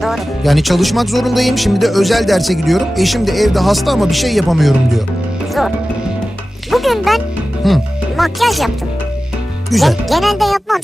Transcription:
Already playing: E2 G2 C4 D4 G4 G#4 E5
0.01 high bongo, high conga, high timbale
0.17 high bongo, high conga, high timbale, low timbale, short guiro, claves
0.27 C4 D4 G4 G#4
0.34 C2, high conga, short guiro
0.50 high bongo, high conga, high timbale, long guiro
0.66 A#1 C4 D4 G4 G#4, high bongo, high conga, high timbale, claves
0.83 A1, high bongo, low bongo, high conga, low timbale, short guiro
0.99 high bongo, high conga, short guiro
1.15 C4 E4 G4 B4, high bongo, high conga, high timbale, long guiro, claves
1.32 A2 F#5, high bongo, high conga
1.48 high bongo, high conga, high timbale, low timbale, short guiro, claves
1.56 C4 E4 G4 B4
1.64 A2, high conga, short guiro
1.81 G2 D5, high bongo, high conga, high timbale, long guiro
1.97 E2 C4 E4 G4 B4 C5, high bongo, high conga, high timbale
2.13 D2 G2 D5, high bongo, low bongo, high conga, high timbale, low timbale, short guiro, claves
2.29 G2 E5, high bongo, high conga, high timbale, short guiro
2.45 C4 E4 F4 A4, high bongo, high conga, long guiro
2.62 A2 F5, high bongo, high conga, high timbale
2.79 high bongo, high conga, high timbale, low timbale, short guiro, claves
2.86 C4 E4 F4 A4
2.95 G1, high conga, short guiro
3.11 F2 C#5, high bongo, high conga, high timbale, long guiro
3.27 A#1 D#2 B3 D#4 F4 A#4 B4, high bongo, high conga, high timbale, claves
3.43 C2 F2 C#5, high bongo, low bongo, high conga, low timbale, short guiro
3.59 G2 D#5, high bongo, high conga, short guiro
3.76 B3 D4 E4 G4, high bongo, high timbale, long guiro, claves
3.92 G2 D5, high bongo, high conga
4.10 high bongo, high conga, high timbale, low timbale, short guiro, claves
4.18 B3 D4 E4 G4
4.26 E2, high conga, short guiro
4.41 D2 B4, high bongo, high conga, high timbale, long guiro
4.57 G2 B3 D4 E4 G4 E5, high bongo, high conga, high timbale
4.75 F#2, high bongo, low bongo, high conga, high timbale, low timbale, short guiro, claves
4.91 high bongo, high conga, high timbale, short guiro
5.07 E2 A3 C4 E4 F#4 C5, high bongo, high conga, long guiro
5.24 high bongo, high conga, high timbale
5.39 F#2 D5, high bongo, high conga, high timbale, short guiro, claves
5.48 A3 C4 E4 F#4, high timbale
5.57 D2 A2 E5, high conga, short guiro
5.73 high bongo, high conga, high timbale, long guiro
5.84 low timbale
5.89 A1 A3 C4 E4 F#4, high bongo, high conga, claves
5.95 low timbale
6.05 G1, low bongo, low conga, short guiro
6.16 low timbale
6.22 low bongo, low conga, short guiro
6.27 low timbale
6.38 high bongo, high timbale, long guiro, claves
6.55 high bongo, high conga
6.70 A3 B3 E4 F#4, high bongo, high conga, high timbale, low timbale, short guiro, claves
6.88 D2 C#5, high conga, short guiro
7.04 D5, high bongo, high conga, high timbale, long guiro
7.12 A3 B3 E4 F#4
7.20 F#4, high bongo, high conga, high timbale
7.37 C#2 A4, high bongo, low bongo, high conga, high timbale, low timbale, short guiro, claves
7.53 A3 B3 E4 F#4 D5, high bongo, high conga, high timbale, short guiro
7.70 E5, high bongo, high conga, long guiro
7.86 D5, high bongo, high conga, high timbale
8.02 B3 C#4 E4 G4 C#5, high bongo, high conga, high timbale, low timbale, short guiro, claves
8.18 F#2 C5, high conga, short guiro
8.35 A#4, high bongo, high conga, high timbale, long guiro
8.43 A#3 D4 E4 A4
8.51 C2 A4, high bongo, high conga, high timbale, claves
8.67 B1 C5, high bongo, low bongo, high conga, low timbale, short guiro
8.84 A#3 D4 E4 A4 D5, high bongo, high conga, short guiro
9.00 high bongo, high conga, high timbale, long guiro, claves
9.17 high bongo, high conga
9.32 B3 D4 F#4 A4, high bongo, high conga, high timbale, low timbale, short guiro, claves
9.49 F#2, high conga, short guiro
9.66 high bongo, high conga, high timbale, long guiro
9.74 B3 D4 F#4 A4
9.82 D5, high bongo, high conga, high timbale
9.99 A#1 E5, high bongo, low bongo, high conga, high timbale, low timbale, short guiro, claves
10.15 B3 D4 F#4 A4 D5, high bongo, high conga, high timbale, short guiro
10.32 high bongo, high conga, long guiro
10.48 high bongo, high conga, high timbale

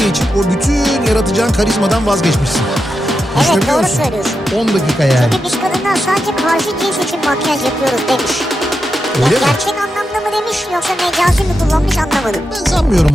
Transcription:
Already playing: G2 D3 A#3 G4 C5 D5 F5 A#5, riser
0.21 kick, snare, closed hi-hat
0.42 closed hi-hat
0.64 kick, closed hi-hat
0.85 snare, closed hi-hat
1.06 kick, snare, closed hi-hat
1.38 closed hi-hat
1.49 kick, closed hi-hat
1.70 snare, closed hi-hat
1.91 kick, snare, closed hi-hat
2.12 closed hi-hat
2.23 snare
2.34 kick, closed hi-hat
2.55 snare, closed hi-hat
2.76 kick, snare, closed hi-hat
3.08 snare, closed hi-hat
3.19 kick, closed hi-hat
3.40 snare, closed hi-hat
3.61 kick, snare, closed hi-hat
3.83 closed hi-hat
4.04 kick, closed hi-hat
4.25 snare, closed hi-hat
4.46 G#2 D#3 B3 G#4 D#5, kick, snare, closed hi-hat
4.62 G5 D6
4.68 snare
4.79 closed hi-hat
4.89 kick, snare, closed hi-hat
5.02 B5
5.10 snare, closed hi-hat
5.32 kick, snare, closed hi-hat
5.53 snare, closed hi-hat
5.74 kick, snare, closed hi-hat
5.95 snare, closed hi-hat
6.17 kick, snare, closed hi-hat
6.38 snare
6.49 closed hi-hat
6.59 kick, snare, closed hi-hat
6.81 snare, closed hi-hat
7.02 kick, snare, closed hi-hat
7.23 snare, closed hi-hat
7.44 kick, snare, closed hi-hat
7.66 snare, closed hi-hat
7.87 kick, snare, closed hi-hat
7.98 snare
8.08 snare
8.19 snare, closed hi-hat
8.29 kick, snare, closed hi-hat
8.40 snare
8.51 snare, closed hi-hat
8.61 snare
8.72 kick, snare, closed hi-hat
8.83 snare
8.93 snare, closed hi-hat
9.04 snare
9.15 kick, snare, closed hi-hat
9.25 snare
9.36 snare, closed hi-hat
9.47 snare
10.85 snare
10.99 snare
11.13 snare
11.27 G1 A#3 D4 G4, kick, closed hi-hat, crash, impact
11.38 finger snap
11.59 closed hi-hat
11.70 G1, closed hi-hat
11.91 finger snap, closed hi-hat
12.12 snare, clap, closed hi-hat
12.34 finger snap, closed hi-hat
12.55 closed hi-hat
12.66 F1, finger snap
12.76 kick, closed hi-hat
12.98 kick, closed hi-hat

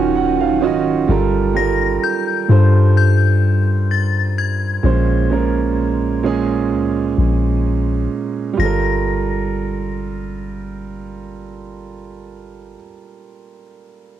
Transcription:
Already playing: D#1 D#3 F#3 C#4 D#4 F4 F#4 G#5
0.15 F#5
0.41 F5
0.61 C#1 D#3 C#4 F4 F#4 D#5
1.08 G1 G3 F4 A4 A#4
1.55 G3 F4 A4 A#4 A#6
2.04 G6
2.48 G2 G3 F4 A4 C5
2.97 G6
3.91 A6
4.38 G#6
4.83 A#1 A#2 G#3 C#4 C5
5.30 A#2 G#3 C#4 A#4
6.23 A#2 G#3 C#4 G#4
6.71 C#2
7.18 A#1
8.53 G3 F4
8.59 G1 A4 A#6
8.65 A#4

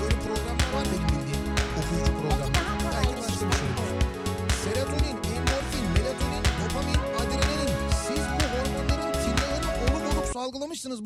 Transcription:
Already playing: E3 G#3 C#4 E4 G#4 C#5
0.11 kick, closed hi-hat
0.24 G#3 C#4 E4 G#4, closed hi-hat
0.36 C#2, open hi-hat
0.48 C#2, closed hi-hat
0.60 kick, clap, closed hi-hat
0.72 C#2 G#3 C#4 E4 G#4, closed hi-hat
0.84 C#2, open hi-hat
0.97 B1, closed hi-hat
1.09 G#3 C#4 E4 G#4, kick, closed hi-hat
1.21 closed hi-hat
1.33 C#2, open hi-hat
1.45 C#2 G#3 C#4 E4 G#4, closed hi-hat
1.58 kick, clap, closed hi-hat
1.70 B1, closed hi-hat
1.82 G#1 G#3 C#4 E4 C#5, open hi-hat
1.94 G#1, closed hi-hat
2.06 kick, closed hi-hat
2.19 G#3 C#4 E4 G#4, closed hi-hat
2.31 G#1, kick, open hi-hat
2.43 G#1, closed hi-hat
2.55 kick, clap, closed hi-hat
2.67 C#2 G#3 C#4 E4 G#4, closed hi-hat
2.79 C#2, open hi-hat
2.92 C#2, open hi-hat
3.04 F#3 A3 C#4 F#4 G#4, kick, closed hi-hat
3.16 closed hi-hat
3.28 F#2, open hi-hat
3.40 F#2 A3 C#4 F#4 G#4, closed hi-hat
3.53 kick, clap, closed hi-hat
3.65 F#2, closed hi-hat
3.77 F#2 A3 C#4 F#4 B4, open hi-hat
3.89 F#2, closed hi-hat
4.01 kick, closed hi-hat
4.14 A3 C#4 F#4 G#4, closed hi-hat
4.26 F#2, open hi-hat
4.38 F#2, closed hi-hat
4.50 kick, clap, closed hi-hat
4.62 F#2 A3 C#4 F#4 G#4, closed hi-hat
4.75 F#2, open hi-hat
4.87 E2, closed hi-hat
4.99 E3 G#3 B3 E4 F#4 G#4, kick, closed hi-hat
5.11 closed hi-hat
5.24 E2, open hi-hat
5.36 E2 B3 E4 F#4 G#4, closed hi-hat
5.47 kick, clap, closed hi-hat
5.60 B1, closed hi-hat
5.72 E1 B3 E4 F#4 C#5, open hi-hat
5.85 E1, closed hi-hat
5.96 kick, closed hi-hat
6.09 B3 E4 F#4 G#4, closed hi-hat
6.21 E2 B3 E4 F#4 G#4, kick, open hi-hat
6.33 E1, closed hi-hat
6.45 kick, clap, closed hi-hat
6.57 E2 B3 E4 F#4 G#4, closed hi-hat
6.70 E1, open hi-hat
6.82 E2, open hi-hat
6.94 G#3 C#4 E4 G#4 C#5, kick, closed hi-hat
7.06 closed hi-hat
7.18 C#2, open hi-hat
7.31 C#2 G#3 C#4 E4 G#4, closed hi-hat
7.43 C#5, kick, clap, closed hi-hat
7.55 C#2, closed hi-hat
7.67 C#2 G#3 C#4 E4 C#5, open hi-hat
7.80 C#2, closed hi-hat
7.92 E5, kick, closed hi-hat
8.04 G#3 C#4 E4 G#4, closed hi-hat
8.16 C#2 F#5, open hi-hat
8.28 C#2, closed hi-hat
8.40 kick, clap, closed hi-hat
8.53 C#2 G#3 C#4 E4 G#4, closed hi-hat
8.65 C#2, open hi-hat
8.77 B1, closed hi-hat
8.89 G#3 C#4 E4 F#4 G#4 E5, kick, closed hi-hat
9.02 closed hi-hat
9.14 C#2, open hi-hat
9.26 C#2 G#3 C#4 E4 G#4, closed hi-hat
9.38 E5, kick, clap, closed hi-hat
9.50 B1, closed hi-hat
9.63 G#1 G#3 C#4 E4 C#5, open hi-hat
9.75 G#1, closed hi-hat
9.87 C#5, kick, closed hi-hat
9.99 G#3 C#4 E4 G#4, closed hi-hat
10.11 G#1, kick, open hi-hat
10.23 G#1, closed hi-hat

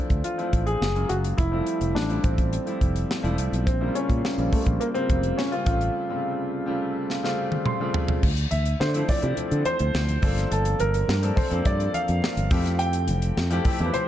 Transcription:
Already playing: E3 F3 A3 C4 D4 E4
0.10 D2, kick, closed hi-hat
0.24 F4, closed hi-hat
0.38 F3 A3 C4 D4 E4, closed hi-hat
0.53 A1, kick, closed hi-hat
0.67 G#4, closed hi-hat
0.81 F#1, snare
0.95 F#3 G#3 A#3 C#4 F4, closed hi-hat
1.09 F#1 F#4, closed hi-hat
1.24 closed hi-hat
1.38 F1 E4, kick, closed hi-hat
1.52 F3 G3 A3 C4 E4
1.66 closed hi-hat
1.81 F1, closed hi-hat
1.95 A1 D4, snare
2.09 F3 G3 A3 C4 E4, closed hi-hat
2.23 A1 C4, kick, closed hi-hat
2.38 kick, closed hi-hat
2.53 closed hi-hat
2.66 F3 G3 A3 C4 E4, closed hi-hat
2.81 F1, kick, closed hi-hat
2.96 closed hi-hat
3.11 snare
3.23 E1 F3 G3 A3 C4 E4, closed hi-hat
3.38 C2, closed hi-hat
3.53 B1, closed hi-hat
3.66 A#1 C4, kick, closed hi-hat
3.80 C#3 G3 A#3 E4 C5
3.88 F4
3.95 C#4, closed hi-hat
4.10 A#2, kick, closed hi-hat
4.25 snare
4.37 A#1 C#3 G3 A#3 C4 F4, closed hi-hat
4.52 A3, kick, open hi-hat
4.66 A#1, kick, closed hi-hat
4.80 A#3, closed hi-hat
4.94 C#3 G3 A#3 C4 F4, closed hi-hat
5.09 F1, kick, closed hi-hat
5.23 closed hi-hat
5.37 C#4, snare
5.52 C#3 G3 A#3 C4 F4, closed hi-hat
5.66 A1 C#3 G3 A3 C4 F4, kick, closed hi-hat
5.81 closed hi-hat
6.09 C3 G3 A3 C4 F4
6.15 C#3
6.66 C#3 G3 A3 C4 F4
7.10 snare
7.23 C#3 G3 A3 C4 F4, snare
7.52 high tom
7.66 C6, mid tom
7.80 C#3 G3 A3 C4 F4
7.94 floor tom
8.08 floor tom
8.23 D2, kick, crash
8.37 closed hi-hat
8.51 D2 E5, closed hi-hat, muted conga, high conga
8.66 closed hi-hat
8.80 D3 C5, snare
8.94 F3 A3 C4 D4 E4, closed hi-hat
9.08 F3 A3 D4 E4 D5, kick, snare, open hi-hat, muted conga, high conga, low conga
9.22 C3 F3 A3 C4 D4 E4, closed hi-hat
9.37 muted fretless electric bass stroke, closed hi-hat, muted conga, low conga
9.51 D3, closed hi-hat
9.65 C5, closed hi-hat, high conga
9.79 D2, closed hi-hat
9.94 D2, snare, muted conga, high conga
10.08 closed hi-hat, high conga
10.22 G1 F3 A#3 C4 D4 A4, kick, open hi-hat, muted conga, low conga
10.38 snare, closed hi-hat
10.51 G1 A4, closed hi-hat, muted conga
10.65 closed hi-hat
10.79 G1 A#4, closed hi-hat, muted conga, high conga
10.94 closed hi-hat
11.08 G2, snare
11.22 F3 A#3 C4 D4 A4, closed hi-hat
11.36 F3 A#3 C4 D4 A4 C5, kick, open hi-hat, muted conga, high conga, low conga
11.50 F2 F3 A#3 C4 D4 A4, closed hi-hat
11.65 G2 D5, kick, closed hi-hat, low conga
11.80 closed hi-hat
11.94 F5, closed hi-hat, high conga
12.08 F2, closed hi-hat
12.22 snare, muted conga, high conga
12.37 G1, closed hi-hat, high conga
12.51 F2 F3 A3 C4 E4 G4, kick, open hi-hat, muted conga, low conga
12.66 snare, closed hi-hat
12.79 G5, closed hi-hat
12.93 closed hi-hat
13.08 F1, closed hi-hat, muted conga, high conga
13.22 closed hi-hat
13.37 F2, snare
13.50 F3 A3 C4 E4 G4, closed hi-hat
13.64 F3 A3 C4 E4 G4, kick, open hi-hat, muted conga, high conga, low conga
13.79 E2 F3 A3 C4 E4 G4, closed hi-hat
13.86 B4
13.94 C5, muted fretless electric bass stroke, closed hi-hat, muted conga, low conga

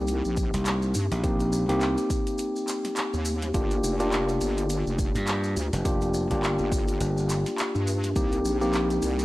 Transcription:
Already playing: C2 A#3 C4 D#4 G4
0.07 closed hi-hat, maracas
0.25 A#1, maracas
0.37 kick, closed hi-hat, maracas
0.54 C2, snare, closed hi-hat, maracas
0.65 clap, closed hi-hat, maracas
0.82 maracas
0.94 G2, open hi-hat, maracas
1.11 A#1, snare, closed hi-hat, maracas
1.23 A#3 C4 D#4 G4, kick, closed hi-hat, maracas
1.40 closed hi-hat, maracas
1.52 maracas
1.69 C2 A#3 C4 D#4 G4, snare, closed hi-hat, maracas
1.81 clap, maracas
1.98 closed hi-hat, maracas
2.10 kick, open hi-hat, maracas
2.27 closed hi-hat, maracas
2.38 closed hi-hat, maracas
2.56 maracas
2.68 clap, closed hi-hat, maracas
2.85 snare, closed hi-hat, maracas
2.96 clap, closed hi-hat, maracas
3.13 D#2, maracas
3.25 open hi-hat, maracas
3.42 snare, closed hi-hat, maracas
3.54 G1 A#3 D4 F4 G4, kick, closed hi-hat, maracas
3.71 closed hi-hat, maracas
3.83 F1, maracas
4.00 A#3 D4 F4 G4, closed hi-hat, maracas
4.12 clap, maracas
4.29 closed hi-hat, maracas
4.41 G1, open hi-hat, maracas
4.57 closed hi-hat, maracas
4.70 closed hi-hat, maracas
4.86 F1, maracas
4.99 kick, closed hi-hat, maracas
5.15 G2, snare, closed hi-hat, maracas
5.27 clap, closed hi-hat, maracas
5.44 maracas
5.56 D2, open hi-hat, maracas
5.73 F1, snare, closed hi-hat, maracas
5.85 A#3 D4 F4 G4, kick, closed hi-hat, maracas
6.01 closed hi-hat, maracas
6.14 maracas
6.31 G1 A#3 D4 F4 G4, kick, snare, closed hi-hat, maracas
6.43 clap, maracas
6.58 G1, maracas
6.72 kick, open hi-hat, maracas
6.88 closed hi-hat, maracas
7.00 G1, closed hi-hat, maracas
7.18 maracas
7.29 clap, closed hi-hat, maracas
7.46 snare, closed hi-hat, maracas
7.58 clap, closed hi-hat, maracas
7.75 G2, maracas
7.87 open hi-hat, maracas
8.04 snare, closed hi-hat, maracas
8.16 C2 A#3 C4 D#4 G4, kick, closed hi-hat, maracas
8.32 closed hi-hat, maracas
8.45 A#1, maracas
8.61 A#3 C4 D#4 G4, maracas
8.73 clap, maracas
8.90 closed hi-hat, maracas
9.02 C2, open hi-hat, maracas
9.19 closed hi-hat, maracas

